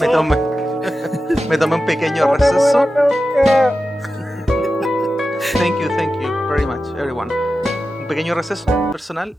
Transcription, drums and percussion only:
0.30 kick medium
0.30 closed hi-hat medium
1.00 closed hi-hat medium
1.35 snare medium
1.35 closed hi-hat medium
2.05 closed hi-hat medium
2.39 kick medium
2.39 closed hi-hat medium
3.09 snare soft
3.09 closed hi-hat medium
3.43 snare medium
3.43 closed hi-hat medium
4.13 closed hi-hat soft
4.48 kick loud
4.48 closed hi-hat medium
5.18 closed hi-hat medium
5.53 snare medium
5.53 closed hi-hat medium
6.23 closed hi-hat medium
6.58 kick medium
6.58 closed hi-hat medium
7.29 closed hi-hat medium
7.63 snare medium
7.63 closed hi-hat medium
8.33 closed hi-hat medium
8.68 kick medium
8.68 closed hi-hat medium

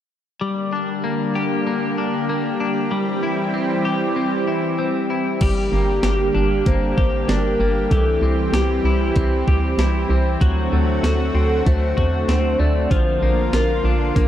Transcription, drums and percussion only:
5.41 kick loud
5.41 closed hi-hat medium
5.41 crash medium
6.03 snare medium
6.03 closed hi-hat medium
6.66 kick medium
6.66 closed hi-hat medium
6.98 kick medium
7.29 snare loud
7.29 closed hi-hat medium
7.91 kick medium
7.91 closed hi-hat medium
8.54 snare loud
8.54 closed hi-hat medium
9.16 kick medium
9.16 closed hi-hat medium
9.48 kick medium
9.79 snare medium
9.79 closed hi-hat medium
10.41 kick loud
10.41 closed hi-hat medium
11.04 snare loud
11.04 closed hi-hat medium
11.67 kick medium
11.67 closed hi-hat medium
11.98 kick medium
12.29 snare medium
12.29 closed hi-hat medium
12.91 kick loud
12.91 closed hi-hat medium
13.53 snare loud
13.53 closed hi-hat medium
14.16 kick medium
14.16 closed hi-hat medium

